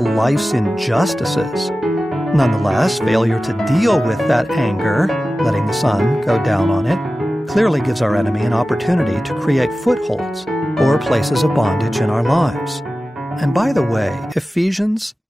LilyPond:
<<
  \new Staff \with { instrumentName = "Grand piano" } { \time 3/4 \key a \major \tempo 4 = 101 cis'16 d'16 e'16 fis'16 gis'8 a'16 cis''16 b'16 a'16 gis'16 a'16 | gis'16 fis'16 e'16 d'16 e'8 fis'16 gis'16 a'8 fis'16 e'16 | e''8 dis''8 cis''8 b'8 a'8 cis''8 | b'8 a'8 gis'8 fis'8 e'4 |
gis'8 fis'16 e'16 dis'8 e'16 fis'16 gis'16 a'16 gis'16 fis'16 | cis''8 b'8 a'8 gis'8 fis'8 a'8 | \key b \dorian d''8 cis''8 b'8 a'8 gis'8 b'8 | a'2 cis''4 | }
  \new Staff \with { instrumentName = "Grand piano" } { \clef bass \time 3/4 \key a \major a8 gis8 fis8 e8 d8 fis8 | e8 d8 cis8 b,8 a,4 | gis,16 a,16 b,16 cis16 dis8 e16 fis16 e16 dis16 cis16 e16 | dis16 cis16 b,16 a,16 b,8 cis16 dis16 e8 cis16 b,16 |
dis8 cis8 b,8 a,8 gis,8 b,8 | a,16 cis16 dis16 e4~ e16 fis8 e16 dis16 | \key b \dorian a,16 b,16 cis16 d16 e16 d16 cis16 a,16 b,8 cis16 d16 | cis8 b,8 cis16 d16 e16 d16 cis16 b,16 cis16 d16 | }
>>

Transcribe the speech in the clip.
life's injustices. Nonetheless, failure to deal with that anger, letting the sun go down on it, clearly gives our enemy an opportunity to create footholds or places of bondage in our lives. And by the way, Ephesians